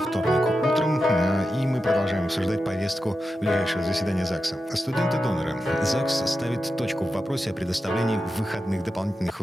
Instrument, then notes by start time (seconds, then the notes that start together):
lute
Already playing: B2 G#3
0.06 E4
0.23 B2 A3 B3 F#4
0.46 E4
0.63 D#4
1.01 E3 G#3 B3 D#4
1.84 E3 G#3 B3 E4
3.46 E3 G#3 B3
4.93 B2 F#3
4.97 D#4
5.66 C#3 E3 C#4
7.87 A2 F#3 C#4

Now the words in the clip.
вторник утром. А, И мы продолжаем обсуждать повестку ближайшего заседания ЗАГСа. Студенты-доноры. ЗАГС ставит точку в вопросе о предоставлении выходных, дополнительных